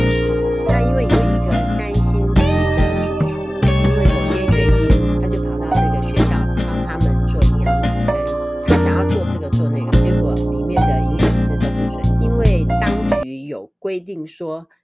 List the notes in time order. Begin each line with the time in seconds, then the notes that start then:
Already playing: A#1 C4 D4 F4 G#4 A#4 C5
0.26 closed hi-hat
0.66 A#1 D5 E5, closed hi-hat
0.71 F5
1.10 A#1 G#3 C4 D4 D5 F5, snare, closed hi-hat
1.49 A#2 G#3 E5 F5, closed hi-hat
1.53 C4 D4
1.94 A#1, closed hi-hat
2.36 F1 F3 G3 A3 D#4 G4 A5, kick, high tom
2.40 D#5
2.78 F3 A3 D#4 G4, kick
3.20 mid tom
3.24 C#5
3.62 C2 D#4 G4, mid tom
3.66 A3 C#5
3.84 mid tom
4.05 F3 A3 D#4 G4, kick
4.10 C#5
4.30 snare
4.48 A1, floor tom
4.52 A#4
4.69 kick
4.88 A#1 A#2 G#3 C4 D4 F4 G#4 C5, kick, closed hi-hat
4.93 D4
5.33 closed hi-hat
5.71 A#1 F#5, closed hi-hat
5.76 G5
6.17 A#1 G#3 C4 D4, snare, closed hi-hat
6.57 A#2 G#3 C4 D4, closed hi-hat
7.00 A#1, closed hi-hat
7.42 A#1, kick, closed hi-hat
7.66 F5
7.83 A#2 G#3 C4 D4, closed hi-hat
8.08 D5
8.27 closed hi-hat
8.68 F2 G#3 C4 D4 A#4, snare, closed hi-hat
9.09 A#2 G#3 C4 D4, closed hi-hat
9.52 A#2, closed hi-hat
9.92 A#1 A#2 G#3 C4 D4 F4 G#4 C5, kick, closed hi-hat
10.36 closed hi-hat
10.76 A#1 F#5, closed hi-hat
10.81 G5
11.19 A#1 G#3 C4 D4, snare, closed hi-hat
11.61 A#2 G#3 C4 D4, closed hi-hat
12.03 A#1, closed hi-hat
12.45 A#1, kick, closed hi-hat
12.70 F5
12.87 A#2 G#3 C4 D4, closed hi-hat
13.12 D5